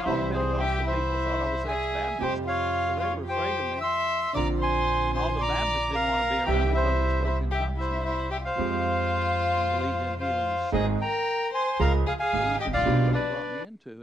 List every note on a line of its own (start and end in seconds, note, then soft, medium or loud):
0.05 2.10 C2 medium
0.05 2.11 C2 medium
0.05 2.11 C3 medium
0.05 2.11 E3 soft
0.05 0.31 E4 medium
0.05 0.31 C5 medium
0.05 0.30 E5 medium
0.10 2.12 E4 medium
0.33 0.58 C4 medium
0.33 0.59 G#4 medium
0.33 0.61 C5 medium
0.60 0.85 G4 medium
0.60 0.85 E5 medium
0.60 0.85 G5 medium
0.86 1.63 E4 medium
0.86 1.64 C5 medium
0.86 1.67 E5 medium
1.66 2.17 G#4 medium
1.66 2.18 E5 medium
1.66 2.23 G#5 medium
2.19 4.24 F2 medium
2.19 4.25 F2 medium
2.19 4.23 C3 soft
2.19 4.25 F3 medium
2.19 4.25 G3 soft
2.19 2.33 G4 medium
2.19 2.33 G5 medium
2.23 4.26 F4 soft
2.23 2.34 C5 medium
2.45 2.96 F4 medium
2.45 2.98 C#5 medium
2.45 2.97 F5 medium
3.00 3.12 F4 medium
3.00 3.14 C#5 medium
3.00 3.13 F5 medium
3.27 3.77 G4 medium
3.27 3.79 C5 medium
3.27 3.78 G5 medium
3.80 4.31 E5 medium
3.80 4.32 C6 medium
3.80 4.31 E6 medium
4.33 6.37 A#1 medium
4.33 6.38 A#1 medium
4.33 6.37 A#2 medium
4.33 6.36 D3 soft
4.33 6.36 A#3 soft
4.33 6.37 C4 soft
4.33 4.46 D5 medium
4.33 4.48 A#5 medium
4.33 4.47 D6 medium
4.37 6.38 F4 medium
4.60 5.10 C5 medium
4.60 5.12 G#5 medium
4.60 5.11 C6 medium
5.14 5.39 C5 medium
5.14 5.40 G#5 medium
5.14 5.42 C6 medium
5.40 5.90 D5 medium
5.40 5.91 A#5 medium
5.40 5.96 D6 medium
5.93 6.43 A#4 medium
5.93 6.44 F5 medium
5.93 6.49 A#5 medium
6.46 8.47 C2 medium
6.46 8.48 C3 medium
6.46 8.46 E3 medium
6.46 8.47 G3 soft
6.46 8.48 C4 soft
6.46 6.71 G4 medium
6.46 6.72 E5 medium
6.46 6.71 G5 medium
6.51 8.49 G4 medium
6.72 7.21 E4 medium
6.72 7.23 E5 medium
6.76 7.24 C5 medium
7.24 7.36 E4 medium
7.24 7.39 C5 medium
7.24 7.37 E5 medium
7.51 7.63 G4 medium
7.51 7.66 E5 medium
7.51 7.64 G5 medium
7.77 8.02 E4 medium
7.77 8.04 C5 medium
7.77 8.03 E5 medium
8.04 8.29 E4 medium
8.04 8.30 C5 medium
8.04 8.29 E5 medium
8.30 8.36 G4 medium
8.30 8.38 E5 medium
8.30 8.37 G5 medium
8.43 10.13 F4 medium
8.43 10.15 C5 medium
8.43 10.14 F5 medium
8.55 10.62 F2 medium
8.55 8.57 F3 soft
8.55 10.61 F3 medium
8.55 10.61 G#3 soft
8.55 10.62 C4 soft
8.60 10.62 G4 medium
10.19 10.69 F4 medium
10.19 10.69 C5 medium
10.19 10.70 F5 medium
10.72 10.95 G#1 medium
10.72 10.95 G#2 medium
10.72 10.95 D#3 medium
10.72 10.95 G#3 medium
10.72 10.95 C4 medium
10.72 10.95 G#4 medium
10.72 10.85 G#4 medium
10.72 10.85 D#5 medium
10.72 10.86 G#5 medium
11.01 11.50 A#4 medium
11.01 11.50 G5 medium
11.01 11.50 A#5 medium
11.53 11.78 C5 medium
11.53 11.78 G#5 medium
11.53 11.81 C6 medium
11.79 12.02 C#2 medium
11.79 12.02 C#3 medium
11.79 12.02 F3 medium
11.79 12.02 G#3 medium
11.79 12.02 C#4 medium
11.79 12.02 G#4 medium
11.79 11.93 A#4 medium
11.79 11.93 F5 medium
11.79 11.92 A#5 medium
12.06 12.12 G#4 medium
12.06 12.14 F5 medium
12.06 12.13 G#5 medium
12.20 12.57 G#4 medium
12.20 12.57 F5 medium
12.20 12.57 G#5 medium
12.33 12.55 G#1 medium
12.33 12.55 G#1 soft
12.33 12.55 G#2 medium
12.60 12.66 G4 medium
12.60 12.67 D#5 medium
12.60 12.67 G5 medium
12.67 12.73 G#1 soft
12.73 12.79 A1 medium
12.73 12.80 A1 medium
12.73 13.10 F4 medium
12.73 13.11 D5 medium
12.73 13.14 F5 medium
12.79 12.86 A#1 medium
12.86 13.08 B1 medium
12.86 13.09 B1 medium
12.86 13.08 B2 medium
12.86 13.08 F3 medium
12.86 13.08 B3 medium
12.86 13.09 D4 medium
12.86 13.09 G4 medium
13.13 13.62 D4 medium
13.13 13.63 B4 medium
13.13 13.63 D5 medium